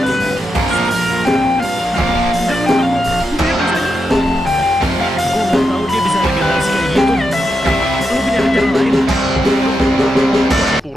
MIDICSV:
0, 0, Header, 1, 6, 480
1, 0, Start_track
1, 0, Tempo, 355450
1, 736, Time_signature, 4, 2, 24, 8
1, 14579, End_track
2, 0, Start_track
2, 0, Title_t, "Lead electric guitar"
2, 0, Program_c, 0, 29
2, 40, Note_on_c, 0, 71, 78
2, 476, Note_off_c, 0, 71, 0
2, 958, Note_on_c, 0, 70, 85
2, 1179, Note_off_c, 0, 70, 0
2, 1195, Note_on_c, 0, 70, 83
2, 1690, Note_on_c, 0, 79, 112
2, 1702, Note_off_c, 0, 70, 0
2, 2156, Note_off_c, 0, 79, 0
2, 2161, Note_on_c, 0, 77, 101
2, 2617, Note_off_c, 0, 77, 0
2, 2634, Note_on_c, 0, 77, 104
2, 3360, Note_on_c, 0, 74, 78
2, 3390, Note_off_c, 0, 77, 0
2, 3593, Note_off_c, 0, 74, 0
2, 3594, Note_on_c, 0, 79, 110
2, 3814, Note_off_c, 0, 79, 0
2, 3814, Note_on_c, 0, 77, 86
2, 4318, Note_off_c, 0, 77, 0
2, 4865, Note_on_c, 0, 72, 78
2, 5072, Note_off_c, 0, 72, 0
2, 5088, Note_on_c, 0, 72, 85
2, 5523, Note_off_c, 0, 72, 0
2, 5553, Note_on_c, 0, 81, 106
2, 6019, Note_off_c, 0, 81, 0
2, 6024, Note_on_c, 0, 79, 94
2, 6470, Note_off_c, 0, 79, 0
2, 6756, Note_on_c, 0, 77, 93
2, 6823, Note_off_c, 0, 77, 0
2, 6988, Note_on_c, 0, 77, 94
2, 7480, Note_off_c, 0, 77, 0
2, 7499, Note_on_c, 0, 84, 108
2, 7929, Note_off_c, 0, 84, 0
2, 7955, Note_on_c, 0, 83, 98
2, 8395, Note_off_c, 0, 83, 0
2, 8668, Note_on_c, 0, 71, 94
2, 8913, Note_off_c, 0, 71, 0
2, 8929, Note_on_c, 0, 71, 96
2, 9410, Note_off_c, 0, 71, 0
2, 9424, Note_on_c, 0, 79, 111
2, 9649, Note_off_c, 0, 79, 0
2, 9650, Note_on_c, 0, 74, 88
2, 9883, Note_off_c, 0, 74, 0
2, 9902, Note_on_c, 0, 76, 92
2, 10336, Note_off_c, 0, 76, 0
2, 10352, Note_on_c, 0, 76, 83
2, 11731, Note_off_c, 0, 76, 0
2, 14197, Note_on_c, 0, 74, 89
2, 14411, Note_off_c, 0, 74, 0
2, 14428, Note_on_c, 0, 74, 83
2, 14579, Note_off_c, 0, 74, 0
2, 14579, End_track
3, 0, Start_track
3, 0, Title_t, "Overdriven electric guitar"
3, 0, Program_c, 1, 29
3, 0, Note_on_c, 1, 43, 79
3, 0, Note_on_c, 1, 50, 79
3, 0, Note_on_c, 1, 55, 84
3, 0, Note_on_c, 1, 59, 96
3, 0, Note_on_c, 1, 62, 90
3, 0, Note_on_c, 1, 67, 101
3, 477, Note_off_c, 1, 43, 0
3, 477, Note_off_c, 1, 67, 0
3, 479, Note_off_c, 1, 50, 0
3, 486, Note_off_c, 1, 55, 0
3, 492, Note_off_c, 1, 59, 0
3, 493, Note_on_c, 1, 67, 91
3, 502, Note_off_c, 1, 62, 0
3, 507, Note_on_c, 1, 62, 85
3, 515, Note_on_c, 1, 59, 88
3, 517, Note_on_c, 1, 55, 82
3, 528, Note_on_c, 1, 50, 71
3, 537, Note_on_c, 1, 43, 75
3, 720, Note_off_c, 1, 67, 0
3, 721, Note_off_c, 1, 43, 0
3, 727, Note_on_c, 1, 46, 94
3, 731, Note_off_c, 1, 59, 0
3, 732, Note_off_c, 1, 50, 0
3, 733, Note_off_c, 1, 55, 0
3, 737, Note_on_c, 1, 53, 95
3, 743, Note_on_c, 1, 58, 82
3, 750, Note_off_c, 1, 62, 0
3, 750, Note_on_c, 1, 62, 84
3, 763, Note_on_c, 1, 65, 83
3, 769, Note_on_c, 1, 70, 94
3, 2392, Note_off_c, 1, 70, 0
3, 2400, Note_off_c, 1, 46, 0
3, 2408, Note_off_c, 1, 58, 0
3, 2408, Note_off_c, 1, 62, 0
3, 2409, Note_on_c, 1, 70, 87
3, 2413, Note_off_c, 1, 65, 0
3, 2419, Note_on_c, 1, 65, 80
3, 2424, Note_on_c, 1, 62, 78
3, 2434, Note_on_c, 1, 58, 77
3, 2443, Note_off_c, 1, 53, 0
3, 2449, Note_on_c, 1, 53, 70
3, 2451, Note_on_c, 1, 46, 71
3, 2636, Note_off_c, 1, 46, 0
3, 2640, Note_off_c, 1, 70, 0
3, 2648, Note_off_c, 1, 62, 0
3, 2653, Note_off_c, 1, 58, 0
3, 2653, Note_on_c, 1, 46, 90
3, 2660, Note_off_c, 1, 53, 0
3, 2666, Note_on_c, 1, 53, 86
3, 2674, Note_on_c, 1, 58, 90
3, 2682, Note_on_c, 1, 62, 95
3, 2687, Note_off_c, 1, 65, 0
3, 2693, Note_on_c, 1, 65, 81
3, 2698, Note_on_c, 1, 70, 87
3, 4300, Note_off_c, 1, 70, 0
3, 4316, Note_on_c, 1, 70, 86
3, 4320, Note_off_c, 1, 62, 0
3, 4322, Note_off_c, 1, 65, 0
3, 4324, Note_off_c, 1, 46, 0
3, 4327, Note_on_c, 1, 65, 88
3, 4330, Note_off_c, 1, 58, 0
3, 4337, Note_on_c, 1, 62, 80
3, 4346, Note_on_c, 1, 58, 72
3, 4351, Note_off_c, 1, 53, 0
3, 4356, Note_on_c, 1, 53, 71
3, 4360, Note_on_c, 1, 46, 72
3, 4555, Note_off_c, 1, 70, 0
3, 4559, Note_off_c, 1, 46, 0
3, 4563, Note_off_c, 1, 53, 0
3, 4564, Note_on_c, 1, 41, 93
3, 4565, Note_off_c, 1, 62, 0
3, 4568, Note_on_c, 1, 48, 84
3, 4570, Note_off_c, 1, 58, 0
3, 4584, Note_on_c, 1, 53, 94
3, 4587, Note_off_c, 1, 65, 0
3, 4587, Note_on_c, 1, 57, 91
3, 4592, Note_on_c, 1, 60, 85
3, 4600, Note_on_c, 1, 65, 97
3, 6225, Note_off_c, 1, 65, 0
3, 6240, Note_off_c, 1, 41, 0
3, 6241, Note_on_c, 1, 65, 95
3, 6242, Note_off_c, 1, 48, 0
3, 6246, Note_off_c, 1, 57, 0
3, 6248, Note_off_c, 1, 60, 0
3, 6250, Note_off_c, 1, 53, 0
3, 6254, Note_on_c, 1, 60, 86
3, 6262, Note_on_c, 1, 57, 80
3, 6269, Note_on_c, 1, 53, 79
3, 6275, Note_on_c, 1, 48, 82
3, 6287, Note_on_c, 1, 41, 73
3, 6461, Note_off_c, 1, 41, 0
3, 6472, Note_off_c, 1, 48, 0
3, 6477, Note_on_c, 1, 41, 85
3, 6478, Note_off_c, 1, 65, 0
3, 6481, Note_off_c, 1, 53, 0
3, 6488, Note_off_c, 1, 57, 0
3, 6488, Note_on_c, 1, 48, 88
3, 6497, Note_on_c, 1, 53, 96
3, 6509, Note_on_c, 1, 57, 90
3, 6511, Note_off_c, 1, 60, 0
3, 6516, Note_on_c, 1, 60, 84
3, 6517, Note_on_c, 1, 65, 102
3, 8145, Note_off_c, 1, 65, 0
3, 8155, Note_off_c, 1, 57, 0
3, 8156, Note_off_c, 1, 41, 0
3, 8161, Note_off_c, 1, 48, 0
3, 8162, Note_on_c, 1, 65, 85
3, 8165, Note_off_c, 1, 60, 0
3, 8166, Note_off_c, 1, 53, 0
3, 8170, Note_on_c, 1, 60, 99
3, 8171, Note_on_c, 1, 57, 82
3, 8190, Note_on_c, 1, 53, 82
3, 8194, Note_on_c, 1, 48, 77
3, 8205, Note_on_c, 1, 41, 80
3, 8379, Note_off_c, 1, 48, 0
3, 8390, Note_off_c, 1, 41, 0
3, 8395, Note_on_c, 1, 48, 87
3, 8398, Note_off_c, 1, 65, 0
3, 8403, Note_off_c, 1, 57, 0
3, 8408, Note_on_c, 1, 55, 87
3, 8412, Note_off_c, 1, 53, 0
3, 8420, Note_off_c, 1, 60, 0
3, 8420, Note_on_c, 1, 60, 100
3, 8431, Note_on_c, 1, 64, 101
3, 8434, Note_on_c, 1, 67, 93
3, 8441, Note_on_c, 1, 72, 90
3, 10086, Note_off_c, 1, 72, 0
3, 10091, Note_on_c, 1, 72, 94
3, 10097, Note_off_c, 1, 67, 0
3, 10102, Note_on_c, 1, 67, 86
3, 10106, Note_off_c, 1, 64, 0
3, 10111, Note_on_c, 1, 64, 81
3, 10114, Note_off_c, 1, 60, 0
3, 10119, Note_off_c, 1, 55, 0
3, 10119, Note_on_c, 1, 60, 81
3, 10124, Note_on_c, 1, 55, 79
3, 10131, Note_off_c, 1, 48, 0
3, 10136, Note_on_c, 1, 48, 73
3, 10322, Note_off_c, 1, 48, 0
3, 10328, Note_on_c, 1, 48, 80
3, 10339, Note_off_c, 1, 55, 0
3, 10344, Note_off_c, 1, 64, 0
3, 10344, Note_on_c, 1, 55, 88
3, 10347, Note_off_c, 1, 60, 0
3, 10350, Note_on_c, 1, 64, 89
3, 10353, Note_on_c, 1, 60, 97
3, 10356, Note_off_c, 1, 67, 0
3, 10361, Note_on_c, 1, 67, 91
3, 10365, Note_off_c, 1, 72, 0
3, 10371, Note_on_c, 1, 72, 98
3, 11998, Note_off_c, 1, 48, 0
3, 12001, Note_off_c, 1, 67, 0
3, 12001, Note_off_c, 1, 72, 0
3, 12006, Note_off_c, 1, 55, 0
3, 12008, Note_off_c, 1, 64, 0
3, 12010, Note_off_c, 1, 60, 0
3, 12017, Note_on_c, 1, 67, 84
3, 12017, Note_on_c, 1, 72, 92
3, 12026, Note_on_c, 1, 64, 84
3, 12038, Note_on_c, 1, 60, 80
3, 12041, Note_on_c, 1, 55, 71
3, 12057, Note_on_c, 1, 48, 73
3, 12239, Note_off_c, 1, 48, 0
3, 12243, Note_off_c, 1, 67, 0
3, 12243, Note_off_c, 1, 72, 0
3, 12247, Note_off_c, 1, 55, 0
3, 12247, Note_off_c, 1, 64, 0
3, 12250, Note_off_c, 1, 60, 0
3, 12255, Note_on_c, 1, 48, 83
3, 12263, Note_on_c, 1, 55, 89
3, 12267, Note_on_c, 1, 60, 96
3, 12718, Note_off_c, 1, 48, 0
3, 12729, Note_off_c, 1, 55, 0
3, 12735, Note_on_c, 1, 48, 84
3, 12742, Note_off_c, 1, 60, 0
3, 12745, Note_on_c, 1, 55, 91
3, 12758, Note_on_c, 1, 60, 97
3, 12948, Note_off_c, 1, 48, 0
3, 12951, Note_off_c, 1, 55, 0
3, 12959, Note_off_c, 1, 60, 0
3, 12964, Note_on_c, 1, 48, 89
3, 12967, Note_on_c, 1, 55, 94
3, 12975, Note_on_c, 1, 60, 93
3, 13182, Note_off_c, 1, 48, 0
3, 13193, Note_off_c, 1, 55, 0
3, 13197, Note_off_c, 1, 60, 0
3, 13198, Note_on_c, 1, 48, 88
3, 13209, Note_on_c, 1, 55, 90
3, 13214, Note_on_c, 1, 60, 98
3, 13668, Note_off_c, 1, 48, 0
3, 13681, Note_off_c, 1, 55, 0
3, 13684, Note_on_c, 1, 48, 73
3, 13690, Note_off_c, 1, 60, 0
3, 13697, Note_on_c, 1, 55, 85
3, 13707, Note_on_c, 1, 60, 102
3, 13917, Note_off_c, 1, 48, 0
3, 13932, Note_off_c, 1, 55, 0
3, 13933, Note_on_c, 1, 48, 75
3, 13936, Note_off_c, 1, 60, 0
3, 13949, Note_on_c, 1, 55, 89
3, 13952, Note_on_c, 1, 60, 105
3, 14149, Note_off_c, 1, 48, 0
3, 14154, Note_on_c, 1, 38, 78
3, 14166, Note_off_c, 1, 55, 0
3, 14168, Note_off_c, 1, 60, 0
3, 14172, Note_on_c, 1, 45, 92
3, 14177, Note_on_c, 1, 50, 95
3, 14190, Note_on_c, 1, 57, 92
3, 14199, Note_on_c, 1, 66, 104
3, 14579, Note_off_c, 1, 38, 0
3, 14579, Note_off_c, 1, 45, 0
3, 14579, Note_off_c, 1, 50, 0
3, 14579, Note_off_c, 1, 57, 0
3, 14579, Note_off_c, 1, 66, 0
3, 14579, End_track
4, 0, Start_track
4, 0, Title_t, "Distorted electric guitar"
4, 0, Program_c, 2, 30
4, 968, Note_on_c, 2, 46, 82
4, 979, Note_on_c, 2, 53, 100
4, 982, Note_on_c, 2, 58, 99
4, 1165, Note_off_c, 2, 46, 0
4, 1170, Note_off_c, 2, 53, 0
4, 1172, Note_off_c, 2, 58, 0
4, 2879, Note_on_c, 2, 46, 82
4, 2883, Note_on_c, 2, 53, 101
4, 2893, Note_on_c, 2, 58, 117
4, 3082, Note_off_c, 2, 46, 0
4, 3084, Note_off_c, 2, 53, 0
4, 3089, Note_off_c, 2, 58, 0
4, 4813, Note_on_c, 2, 41, 87
4, 4821, Note_on_c, 2, 48, 92
4, 4826, Note_on_c, 2, 53, 98
4, 5010, Note_off_c, 2, 41, 0
4, 5014, Note_off_c, 2, 48, 0
4, 5016, Note_off_c, 2, 53, 0
4, 6725, Note_on_c, 2, 41, 97
4, 6727, Note_on_c, 2, 48, 91
4, 6737, Note_on_c, 2, 53, 109
4, 6926, Note_off_c, 2, 41, 0
4, 6927, Note_off_c, 2, 48, 0
4, 6932, Note_off_c, 2, 53, 0
4, 8645, Note_on_c, 2, 48, 92
4, 8653, Note_on_c, 2, 55, 106
4, 8657, Note_on_c, 2, 60, 108
4, 8846, Note_off_c, 2, 48, 0
4, 8850, Note_off_c, 2, 55, 0
4, 8852, Note_off_c, 2, 60, 0
4, 10544, Note_on_c, 2, 48, 89
4, 10551, Note_on_c, 2, 55, 100
4, 10556, Note_on_c, 2, 60, 110
4, 10754, Note_off_c, 2, 48, 0
4, 10758, Note_off_c, 2, 55, 0
4, 10760, Note_off_c, 2, 60, 0
4, 14579, End_track
5, 0, Start_track
5, 0, Title_t, "Picked electric bass"
5, 0, Program_c, 3, 34
5, 0, Note_on_c, 3, 31, 83
5, 194, Note_off_c, 3, 31, 0
5, 268, Note_on_c, 3, 31, 92
5, 466, Note_off_c, 3, 31, 0
5, 512, Note_on_c, 3, 33, 87
5, 709, Note_off_c, 3, 33, 0
5, 748, Note_on_c, 3, 34, 92
5, 946, Note_off_c, 3, 34, 0
5, 998, Note_on_c, 3, 34, 85
5, 1193, Note_off_c, 3, 34, 0
5, 1243, Note_on_c, 3, 34, 91
5, 1435, Note_off_c, 3, 34, 0
5, 1489, Note_on_c, 3, 34, 88
5, 1679, Note_off_c, 3, 34, 0
5, 1718, Note_on_c, 3, 34, 90
5, 2117, Note_off_c, 3, 34, 0
5, 2198, Note_on_c, 3, 43, 96
5, 2394, Note_off_c, 3, 43, 0
5, 2439, Note_on_c, 3, 34, 91
5, 2635, Note_off_c, 3, 34, 0
5, 2669, Note_on_c, 3, 34, 88
5, 2868, Note_off_c, 3, 34, 0
5, 2908, Note_on_c, 3, 34, 81
5, 3108, Note_off_c, 3, 34, 0
5, 3146, Note_on_c, 3, 34, 92
5, 3347, Note_off_c, 3, 34, 0
5, 3401, Note_on_c, 3, 34, 81
5, 3596, Note_off_c, 3, 34, 0
5, 3630, Note_on_c, 3, 34, 81
5, 4034, Note_off_c, 3, 34, 0
5, 4115, Note_on_c, 3, 34, 84
5, 4313, Note_off_c, 3, 34, 0
5, 4344, Note_on_c, 3, 46, 87
5, 4547, Note_off_c, 3, 46, 0
5, 4578, Note_on_c, 3, 29, 89
5, 4783, Note_off_c, 3, 29, 0
5, 4817, Note_on_c, 3, 29, 89
5, 5023, Note_off_c, 3, 29, 0
5, 5070, Note_on_c, 3, 29, 87
5, 5270, Note_off_c, 3, 29, 0
5, 5305, Note_on_c, 3, 29, 82
5, 5507, Note_off_c, 3, 29, 0
5, 5537, Note_on_c, 3, 29, 88
5, 5946, Note_off_c, 3, 29, 0
5, 6017, Note_on_c, 3, 38, 85
5, 6223, Note_off_c, 3, 38, 0
5, 6255, Note_on_c, 3, 29, 94
5, 6462, Note_off_c, 3, 29, 0
5, 6504, Note_on_c, 3, 29, 89
5, 6707, Note_off_c, 3, 29, 0
5, 6728, Note_on_c, 3, 29, 91
5, 6938, Note_off_c, 3, 29, 0
5, 6973, Note_on_c, 3, 29, 90
5, 7181, Note_off_c, 3, 29, 0
5, 7211, Note_on_c, 3, 29, 85
5, 7420, Note_off_c, 3, 29, 0
5, 7452, Note_on_c, 3, 29, 90
5, 7864, Note_off_c, 3, 29, 0
5, 7933, Note_on_c, 3, 29, 84
5, 8140, Note_off_c, 3, 29, 0
5, 8157, Note_on_c, 3, 35, 99
5, 8371, Note_off_c, 3, 35, 0
5, 8423, Note_on_c, 3, 36, 90
5, 8617, Note_off_c, 3, 36, 0
5, 8625, Note_on_c, 3, 36, 84
5, 8844, Note_off_c, 3, 36, 0
5, 8865, Note_on_c, 3, 36, 100
5, 9085, Note_off_c, 3, 36, 0
5, 9131, Note_on_c, 3, 36, 87
5, 9339, Note_off_c, 3, 36, 0
5, 9354, Note_on_c, 3, 36, 79
5, 9772, Note_off_c, 3, 36, 0
5, 9831, Note_on_c, 3, 33, 86
5, 10047, Note_off_c, 3, 33, 0
5, 10085, Note_on_c, 3, 36, 94
5, 10295, Note_off_c, 3, 36, 0
5, 10346, Note_on_c, 3, 36, 93
5, 10547, Note_off_c, 3, 36, 0
5, 10586, Note_on_c, 3, 36, 82
5, 10787, Note_off_c, 3, 36, 0
5, 10809, Note_on_c, 3, 36, 85
5, 11017, Note_off_c, 3, 36, 0
5, 11054, Note_on_c, 3, 36, 88
5, 11260, Note_off_c, 3, 36, 0
5, 11294, Note_on_c, 3, 36, 88
5, 11702, Note_off_c, 3, 36, 0
5, 11794, Note_on_c, 3, 36, 89
5, 11991, Note_off_c, 3, 36, 0
5, 12032, Note_on_c, 3, 36, 82
5, 12229, Note_off_c, 3, 36, 0
5, 12275, Note_on_c, 3, 36, 86
5, 12467, Note_off_c, 3, 36, 0
5, 12506, Note_on_c, 3, 31, 93
5, 12702, Note_off_c, 3, 31, 0
5, 12738, Note_on_c, 3, 36, 89
5, 13136, Note_off_c, 3, 36, 0
5, 13226, Note_on_c, 3, 36, 94
5, 13421, Note_off_c, 3, 36, 0
5, 13454, Note_on_c, 3, 36, 103
5, 13653, Note_off_c, 3, 36, 0
5, 13705, Note_on_c, 3, 36, 92
5, 13900, Note_off_c, 3, 36, 0
5, 13947, Note_on_c, 3, 36, 99
5, 14141, Note_off_c, 3, 36, 0
5, 14182, Note_on_c, 3, 26, 104
5, 14360, Note_off_c, 3, 26, 0
5, 14400, Note_on_c, 3, 26, 91
5, 14579, Note_off_c, 3, 26, 0
5, 14579, End_track
6, 0, Start_track
6, 0, Title_t, "Drums"
6, 266, Note_on_c, 9, 46, 56
6, 401, Note_off_c, 9, 46, 0
6, 738, Note_on_c, 9, 46, 63
6, 745, Note_on_c, 9, 36, 118
6, 873, Note_off_c, 9, 46, 0
6, 880, Note_off_c, 9, 36, 0
6, 1222, Note_on_c, 9, 46, 69
6, 1357, Note_off_c, 9, 46, 0
6, 1706, Note_on_c, 9, 46, 63
6, 1710, Note_on_c, 9, 38, 104
6, 1841, Note_off_c, 9, 46, 0
6, 1845, Note_off_c, 9, 38, 0
6, 2189, Note_on_c, 9, 46, 64
6, 2324, Note_off_c, 9, 46, 0
6, 2670, Note_on_c, 9, 36, 114
6, 2671, Note_on_c, 9, 46, 58
6, 2805, Note_off_c, 9, 36, 0
6, 2806, Note_off_c, 9, 46, 0
6, 3149, Note_on_c, 9, 46, 66
6, 3284, Note_off_c, 9, 46, 0
6, 3622, Note_on_c, 9, 46, 61
6, 3626, Note_on_c, 9, 38, 107
6, 3757, Note_off_c, 9, 46, 0
6, 3761, Note_off_c, 9, 38, 0
6, 4105, Note_on_c, 9, 46, 60
6, 4241, Note_off_c, 9, 46, 0
6, 4572, Note_on_c, 9, 49, 96
6, 4579, Note_on_c, 9, 36, 113
6, 4707, Note_off_c, 9, 49, 0
6, 4714, Note_off_c, 9, 36, 0
6, 5055, Note_on_c, 9, 46, 66
6, 5190, Note_off_c, 9, 46, 0
6, 5537, Note_on_c, 9, 46, 70
6, 5541, Note_on_c, 9, 38, 117
6, 5672, Note_off_c, 9, 46, 0
6, 5676, Note_off_c, 9, 38, 0
6, 6026, Note_on_c, 9, 46, 65
6, 6161, Note_off_c, 9, 46, 0
6, 6509, Note_on_c, 9, 36, 107
6, 6511, Note_on_c, 9, 46, 66
6, 6644, Note_off_c, 9, 36, 0
6, 6646, Note_off_c, 9, 46, 0
6, 6998, Note_on_c, 9, 46, 66
6, 7133, Note_off_c, 9, 46, 0
6, 7462, Note_on_c, 9, 46, 58
6, 7466, Note_on_c, 9, 38, 117
6, 7597, Note_off_c, 9, 46, 0
6, 7601, Note_off_c, 9, 38, 0
6, 7954, Note_on_c, 9, 46, 60
6, 8089, Note_off_c, 9, 46, 0
6, 8423, Note_on_c, 9, 46, 60
6, 8426, Note_on_c, 9, 36, 114
6, 8558, Note_off_c, 9, 46, 0
6, 8561, Note_off_c, 9, 36, 0
6, 8914, Note_on_c, 9, 46, 62
6, 9049, Note_off_c, 9, 46, 0
6, 9388, Note_on_c, 9, 46, 61
6, 9392, Note_on_c, 9, 38, 121
6, 9523, Note_off_c, 9, 46, 0
6, 9527, Note_off_c, 9, 38, 0
6, 9870, Note_on_c, 9, 46, 67
6, 10005, Note_off_c, 9, 46, 0
6, 10340, Note_on_c, 9, 46, 65
6, 10343, Note_on_c, 9, 36, 121
6, 10475, Note_off_c, 9, 46, 0
6, 10478, Note_off_c, 9, 36, 0
6, 10813, Note_on_c, 9, 46, 65
6, 10949, Note_off_c, 9, 46, 0
6, 11310, Note_on_c, 9, 38, 63
6, 11445, Note_off_c, 9, 38, 0
6, 11557, Note_on_c, 9, 38, 63
6, 11692, Note_off_c, 9, 38, 0
6, 11799, Note_on_c, 9, 38, 96
6, 11934, Note_off_c, 9, 38, 0
6, 12043, Note_on_c, 9, 38, 98
6, 12178, Note_off_c, 9, 38, 0
6, 12267, Note_on_c, 9, 36, 113
6, 12267, Note_on_c, 9, 49, 122
6, 12402, Note_off_c, 9, 36, 0
6, 12402, Note_off_c, 9, 49, 0
6, 12630, Note_on_c, 9, 36, 92
6, 12758, Note_on_c, 9, 46, 64
6, 12762, Note_on_c, 9, 38, 111
6, 12765, Note_off_c, 9, 36, 0
6, 12893, Note_off_c, 9, 46, 0
6, 12897, Note_off_c, 9, 38, 0
6, 13229, Note_on_c, 9, 38, 72
6, 13230, Note_on_c, 9, 36, 120
6, 13364, Note_off_c, 9, 38, 0
6, 13365, Note_off_c, 9, 36, 0
6, 13473, Note_on_c, 9, 38, 66
6, 13608, Note_off_c, 9, 38, 0
6, 13713, Note_on_c, 9, 38, 96
6, 13848, Note_off_c, 9, 38, 0
6, 13949, Note_on_c, 9, 38, 96
6, 14084, Note_off_c, 9, 38, 0
6, 14185, Note_on_c, 9, 36, 126
6, 14185, Note_on_c, 9, 49, 125
6, 14185, Note_on_c, 9, 57, 90
6, 14320, Note_off_c, 9, 36, 0
6, 14320, Note_off_c, 9, 49, 0
6, 14320, Note_off_c, 9, 57, 0
6, 14414, Note_on_c, 9, 57, 67
6, 14549, Note_off_c, 9, 57, 0
6, 14579, End_track
0, 0, End_of_file